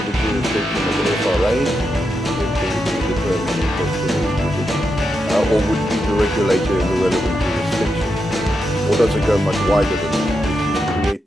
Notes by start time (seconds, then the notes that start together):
0.00 muted overdriven electric guitar stroke
0.14 E1 E2 B2 E3, kick, open hi-hat
0.30 E1 E2 B2
0.43 A1 A2 E3 A3, snare, open hi-hat
0.74 G1 G2 D3 G3, snare
0.90 snare
1.04 A1 A2 E3 A3 A4, snare
1.20 snare
1.34 E1 E2 B2 E3 B3 B4, kick, open hi-hat
1.49 E1 E2 B2, open hi-hat
1.64 E1 E2 B2, snare, open hi-hat
1.79 E1 E2 B2 D4 D5, kick, open hi-hat
1.94 E1 E2 B2 E4 E5, kick, open hi-hat
2.10 E2 B2, open hi-hat
2.25 G#1 E2 B2 D4 D5, snare, open hi-hat
2.40 E2 B2, kick, open hi-hat
2.55 A1 A2 E3 A3 C#4 D5, kick, open hi-hat
2.66 C#5
2.70 A1 A2 E3, open hi-hat
2.85 A1 A2 E3, snare, open hi-hat
3.00 A1 A2 E3 B3 B4, kick, open hi-hat
3.16 A1 A2 E3 A3 A4, kick, open hi-hat
3.31 A2 E3, open hi-hat
3.46 A1 A2 E3 A3 A4, snare, open hi-hat
3.62 G1 G2 D3 G3, kick, open hi-hat
3.76 G1 G2 D3 B3 B4, open hi-hat
3.92 G1 G2 D3, open hi-hat
4.07 G1 G2 D3, snare, open hi-hat
4.22 G1 G2 D3 D4 D5, kick, open hi-hat
4.37 G1 G2 D3 E4 E5, kick, open hi-hat
4.52 G2 D3, open hi-hat
4.67 C#2 G2 D3 D4 D5, snare, open hi-hat
4.83 G2 D3, kick, open hi-hat
4.97 D2 D3 A3 C#4 D4 C#5, kick, open hi-hat
5.12 D2 D3 A3, open hi-hat
5.28 D2 D3 A3, snare, open hi-hat
5.43 D2 D3 A3 B3 B4, kick, open hi-hat
5.59 D2 D3 A3 A4, kick, open hi-hat
5.73 D3 A3, open hi-hat
5.87 D#2 D3 A3, open hi-hat
5.91 A4, snare
6.03 D3 A3, kick, open hi-hat
6.18 E1 E2 B2 E3 B3 B4, kick, open hi-hat
6.34 E1 E2 B2, open hi-hat
6.50 E1 E2 B2, snare, open hi-hat
6.65 E1 E2 B2 D4 D5, kick, open hi-hat
6.80 E1 E2 B2 E4 E5, kick, open hi-hat
6.96 E2 B2, open hi-hat
7.10 E1 E2 B2 D4 D5, snare, open hi-hat
7.26 E2 B2, kick, open hi-hat
7.40 A1 A2 E3 A3 C#4 C#5, kick, open hi-hat
7.56 A1 A2 E3, open hi-hat
7.71 A1 A2 E3, snare, open hi-hat
7.86 A1 A2 E3 B3 B4, kick, open hi-hat
8.01 A1 A2 E3 A3 A4, kick, open hi-hat
8.16 A2 E3, open hi-hat
8.31 F#1 A2 E3 A3 A4, snare, open hi-hat
8.46 G1 G2 D3 G3, kick, open hi-hat
8.55 A4
8.61 G1 G2 D3 B3 B4, open hi-hat
8.76 G1 G2 D3, open hi-hat
8.92 G1 G2 D3, snare, open hi-hat
9.07 G1 G2 D3 D4 D5, kick, open hi-hat
9.22 G1 G2 D3 E4 E5, kick, open hi-hat
9.36 G2 D3, open hi-hat
9.51 G1 G2 D3, snare, open hi-hat
9.55 D4 D5
9.66 G2 D3, kick, open hi-hat
9.82 D2 D3 A3 D4 D5, kick, open hi-hat
9.97 D2 D3 A3, open hi-hat
10.12 D2 D3 A3, snare, open hi-hat
10.27 D2 D3 A3 C#4 C#5, kick, open hi-hat
10.43 D2 D3 A3 D4 D5, kick, open hi-hat
10.59 D3 A3, open hi-hat
10.74 D#2 D3 A3 F#4 F#5, snare
10.88 D3 A3, floor tom
11.04 E1 E2 B2 E3 G4 G5, kick, open hi-hat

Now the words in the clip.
the jurisdiction of the SRA if the, the, the firm in question is British, uh, or would it be the regulator in the relevant jurisdiction? Or does it go much wider than that? Does this create